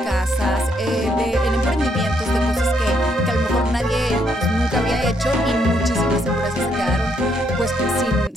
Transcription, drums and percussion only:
0.10 high timbale medium
0.10 long guiro medium
0.41 high conga medium
0.41 high timbale medium
0.41 short guiro medium
0.56 high timbale medium
0.56 short guiro medium
0.71 high timbale medium
0.71 long guiro medium
0.87 high conga medium
0.87 high timbale medium
0.97 low timbale medium
1.02 high conga medium
1.02 short guiro medium
1.07 low timbale medium
1.17 low timbale medium
1.17 short guiro medium
1.32 cowbell loud
1.32 long guiro medium
1.48 high conga soft
1.63 cowbell medium
1.63 high conga loud
1.63 short guiro medium
1.79 high conga medium
1.79 short guiro medium
1.94 cowbell medium
1.94 high conga soft
1.94 low conga medium
1.94 long guiro medium
2.25 cowbell medium
2.25 high conga medium
2.25 short guiro medium
2.41 high conga medium
2.41 short guiro medium
2.56 cowbell loud
2.56 long guiro medium
2.72 high conga soft
2.87 cowbell medium
2.87 high conga loud
2.87 short guiro medium
3.03 high conga medium
3.03 short guiro medium
3.18 cowbell medium
3.18 high conga soft
3.18 low conga medium
3.18 long guiro medium
3.49 cowbell medium
3.49 high conga loud
3.49 low timbale medium
3.49 short guiro medium
3.64 high conga medium
3.64 short guiro medium
3.80 cowbell loud
3.80 long guiro medium
3.95 high conga soft
4.10 cowbell medium
4.10 high conga loud
4.10 short guiro medium
4.27 short guiro medium
4.41 cowbell medium
4.41 high conga soft
4.41 low conga medium
4.41 long guiro medium
4.71 cowbell medium
4.71 high conga medium
4.71 low conga medium
4.71 low timbale medium
4.71 short guiro medium
4.87 high conga medium
4.87 short guiro medium
5.02 cowbell loud
5.02 low conga medium
5.02 long guiro medium
5.18 high conga soft
5.33 cowbell medium
5.33 high conga loud
5.33 high timbale medium
5.33 short guiro medium
5.48 high timbale loud
5.48 short guiro medium
5.64 cowbell medium
5.64 high conga soft
5.64 low conga loud
5.64 low timbale medium
5.64 long guiro medium
5.80 high conga medium
5.80 low timbale medium
5.94 cowbell medium
5.94 low conga medium
5.94 low timbale medium
5.94 short guiro medium
6.10 low conga medium
6.10 low timbale medium
6.10 short guiro medium
6.25 cowbell loud
6.25 low conga medium
6.25 long guiro medium
6.41 high conga soft
6.56 cowbell medium
6.56 high conga loud
6.56 short guiro medium
6.71 high conga medium
6.71 short guiro medium
6.87 cowbell medium
6.87 high conga soft
6.87 low conga medium
6.87 long guiro medium
7.18 cowbell medium
7.18 high conga medium
7.18 low timbale medium
7.18 short guiro medium
7.33 short guiro medium
7.48 cowbell loud
7.48 low conga medium
7.48 long guiro medium
7.64 high conga soft
7.79 cowbell medium
7.79 high conga loud
7.79 short guiro medium
7.95 high conga medium
7.95 short guiro medium
8.10 cowbell medium
8.10 high conga soft
8.10 low conga medium
8.10 long guiro medium

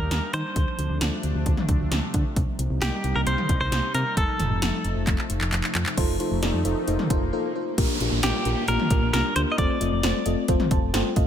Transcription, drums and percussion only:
0.11 snare loud
0.11 closed hi-hat medium
0.33 closed hi-hat medium
0.56 kick loud
0.56 closed hi-hat medium
0.79 closed hi-hat medium
1.01 snare loud
1.01 closed hi-hat medium
1.23 closed hi-hat medium
1.46 kick medium
1.46 closed hi-hat medium
1.57 mid tom medium
1.69 kick loud
1.69 closed hi-hat medium
1.92 snare loud
1.92 closed hi-hat medium
2.14 kick loud
2.14 closed hi-hat medium
2.36 kick loud
2.36 closed hi-hat medium
2.59 closed hi-hat medium
2.82 snare loud
2.82 closed hi-hat medium
3.04 closed hi-hat medium
3.27 closed hi-hat medium
3.38 mid tom medium
3.49 kick loud
3.49 closed hi-hat medium
3.72 snare loud
3.72 closed hi-hat medium
3.94 closed hi-hat medium
4.17 kick loud
4.17 closed hi-hat medium
4.39 closed hi-hat medium
4.39 mid tom medium
4.62 snare loud
4.62 closed hi-hat medium
4.85 closed hi-hat medium
5.07 kick medium
5.07 clap medium
5.07 closed hi-hat medium
5.19 clap medium
5.30 closed hi-hat medium
5.41 clap medium
5.52 clap medium
5.52 closed hi-hat medium
5.64 clap medium
5.75 clap loud
5.75 closed hi-hat medium
5.86 clap medium
5.98 kick loud
5.98 closed hi-hat medium
5.98 crash loud
6.20 closed hi-hat medium
6.43 snare loud
6.43 closed hi-hat medium
6.65 closed hi-hat medium
6.88 closed hi-hat medium
6.99 mid tom medium
7.10 kick loud
7.10 closed hi-hat medium
7.78 kick loud
7.78 closed hi-hat medium
7.78 crash loud
8.01 closed hi-hat medium
8.23 snare loud
8.23 closed hi-hat medium
8.45 closed hi-hat medium
8.68 closed hi-hat medium
8.79 mid tom loud
8.90 kick loud
8.90 closed hi-hat medium
9.14 snare loud
9.14 closed hi-hat medium
9.36 closed hi-hat medium
9.58 kick loud
9.58 closed hi-hat medium
9.81 closed hi-hat medium
10.03 snare loud
10.03 closed hi-hat medium
10.26 closed hi-hat medium
10.48 kick medium
10.48 closed hi-hat medium
10.60 mid tom loud
10.71 kick loud
10.71 closed hi-hat medium
10.94 snare loud
10.94 closed hi-hat medium
11.16 kick loud
11.16 closed hi-hat medium

